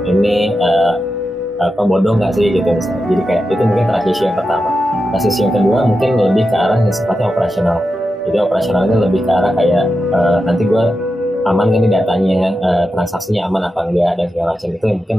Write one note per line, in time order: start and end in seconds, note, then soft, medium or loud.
0.00 2.05 B1 soft
0.00 2.06 B3 soft
0.00 2.06 D4 soft
0.00 2.07 G#4 soft
0.00 1.59 B4 soft
0.00 2.07 B4 soft
2.13 4.91 B1 soft
2.34 2.71 F#2 soft
2.58 2.95 A3 soft
2.58 3.06 E5 soft
2.80 3.18 D4 soft
3.03 3.41 F#4 soft
3.03 3.53 F#5 soft
3.27 3.64 B4 soft
3.50 3.88 A4 soft
3.50 4.45 G#5 soft
3.72 4.10 D5 soft
3.97 4.35 A4 soft
4.20 4.59 B4 soft
4.44 4.84 F#4 soft
4.44 4.95 A5 soft
4.69 4.94 D4 soft
4.93 8.55 B1 soft
4.93 5.46 G5 soft
5.19 5.61 B2 soft
5.45 5.89 A3 soft
5.45 6.02 F#5 soft
5.72 6.18 E4 soft
6.00 6.47 G4 soft
6.00 6.58 E5 soft
6.29 6.78 B4 soft
6.58 7.10 A4 soft
6.58 8.55 D5 soft
6.91 7.43 B4 soft
7.24 7.77 A4 soft
7.58 8.13 B4 soft
7.93 8.47 G4 soft
8.29 8.61 E4 soft
8.57 12.84 B4 soft
8.62 12.88 B1 soft
8.89 13.16 F#2 soft
9.14 13.41 B2 soft
9.42 13.69 D3 soft
9.71 13.97 F#3 soft
10.02 14.11 B3 soft
10.35 14.12 C#4 soft
10.67 14.11 F#4 soft
10.99 14.11 B4 soft
11.34 14.10 C#5 soft
11.71 14.11 F#5 soft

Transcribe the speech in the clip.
Ini uh, apa bodoh nggak sih gitu misalnya. Jadi kayak itu mungkin trust issue yang pertama. Trust issue yang kedua mungkin lebih ke arah yang sifatnya operasional. Jadi operasionalnya lebih ke arah kayak uh, nanti gue aman gak nih datanya, uh, transaksinya aman apa enggak dan segala macam itu yang mungkin